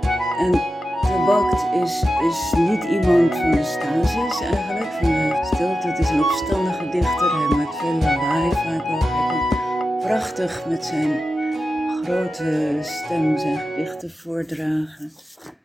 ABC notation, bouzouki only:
X:1
M:2/4
L:1/8
Q:"Swing" 1/4=120
K:B
V:1 name="Bouzouki" clef=bass
[A,,E,CF]2 [A,,E,CF]2 | [B,,D,B,F]2 [B,,D,B,F]2 | [G,,E,CE]2 [G,,E,CE]2 | [B,,F,B,D]2 [B,,F,B,D] [B,,F,B,D] |
[G,,E,B,E]2 [G,,E,B,E] [G,,E,B,E] | [A,,F,CF]2 [A,,F,CF]2 | [G,,E,CE]2 [G,,E,CE]2 | [G,,E,B,E]2 [G,,E,B,E] [G,,E,B,E] |
[A,,E,CF]2 [A,,E,CF]2 | [B,,D,B,F]2 [B,,D,B,F]2 | [B,,D,CF]2 [B,,D,CF] [B,,D,CF] | [G,,D,B,D]2 [G,,D,B,D]2 |
[G,,E,B,E]2 [G,,E,B,E]2 | [A,,F,CF]2 [A,,F,CF]2 |]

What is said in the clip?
En Terbalkt is, is niet iemand van de stasis eigenlijk, van de stilte. Het is een opstandige dichter. Hij maakt veel lawaai vaak ook. Hij kon prachtig met zijn grote stem zijn gedichten voordragen.